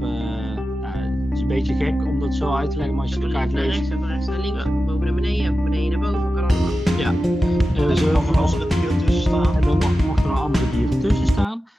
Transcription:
Already playing: C2
0.02 D4
0.21 D#4
0.39 C4
0.57 G4
0.94 C2 C4
1.32 D4
1.69 C4
1.88 C4
2.05 D4
2.24 C4
2.43 G4
2.79 C2 D#4
3.17 F4
3.54 D#4
3.73 D4
3.91 D#4
4.10 C4
4.28 G4
4.66 C2 D4
5.02 F4
5.40 D4
5.58 D4
5.77 F4
5.95 D4
6.14 G4
6.50 F2 D#4, kick, crash
6.68 G#4, closed hi-hat
6.86 F2 F4, snare, closed hi-hat
7.05 F2 D4, closed hi-hat
7.24 F3, closed hi-hat
7.42 F3 D#4, kick, closed hi-hat
7.60 kick, closed hi-hat
7.70 C2
7.79 F4, closed hi-hat
7.89 F2
7.97 F2, snare, closed hi-hat
8.15 D#4, kick, closed hi-hat
8.34 F2 D#4, kick, closed hi-hat
8.53 G#4, snare, closed hi-hat
8.71 F2 F4, snare, closed hi-hat
8.90 F2 D4, snare, closed hi-hat
9.08 F3, kick, closed hi-hat
9.26 F3 D#4, kick, closed hi-hat
9.44 kick, closed hi-hat
9.54 C2
9.63 F4, kick, snare, closed hi-hat
9.72 F2
9.81 F2, snare, closed hi-hat
9.99 D#4, kick, snare, closed hi-hat
10.18 C2 D#4, kick, closed hi-hat
10.36 G4, closed hi-hat
10.54 C2 D#4, snare, closed hi-hat
10.73 C2 D4, closed hi-hat
10.92 C3, closed hi-hat
11.10 C3 D#4, kick, closed hi-hat
11.28 kick, closed hi-hat
11.38 G2

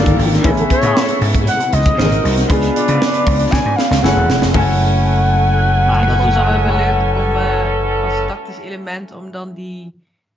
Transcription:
Already playing: G1 F3 A#3 D4 F4 G4 A4 D5 F5
0.00 A#3
0.06 kick, closed hi-hat
0.19 G#1, open hi-hat
0.32 snare, closed hi-hat
0.42 A1 C#3 E3 B3 C#4 E4 G#4 A4 E5, kick, closed hi-hat
0.57 closed hi-hat
0.70 C#5, kick, closed hi-hat
0.83 A2, closed hi-hat
0.97 snare
1.09 closed hi-hat
1.21 G#2, open hi-hat
1.35 kick, closed hi-hat
1.47 F#5, closed hi-hat
1.60 closed hi-hat
1.73 C#2 D#5, closed hi-hat
1.86 kick, closed hi-hat
1.98 G#1 C3 A#3 C4 D#4 F#4 G#4 A#4 D#5, snare
2.06 A#4
2.12 closed hi-hat
2.25 C2, open hi-hat
2.38 snare, closed hi-hat
2.49 C#2 C#3 F3 G#3 B3 D4 F4 G#4 B4, kick, closed hi-hat
2.63 closed hi-hat
2.75 D5, closed hi-hat
2.88 C#3, closed hi-hat
3.02 snare
3.14 closed hi-hat
3.27 C#2, kick, open hi-hat
3.39 closed hi-hat
3.51 C#3 G#5, kick, snare
3.65 G#2
3.76 F5, snare
3.91 C#2, snare
4.02 F#1 E3 G#3 A3 C#4 E4 F#4 G#4 A4 F#5, snare
4.09 A3
4.16 D#1
4.29 E1, snare
4.41 F1, snare
4.53 F#1 E3 F#3 A3 C#4 E4 A4 F#5 G#5, kick, floor tom, open hi-hat
4.57 G#5

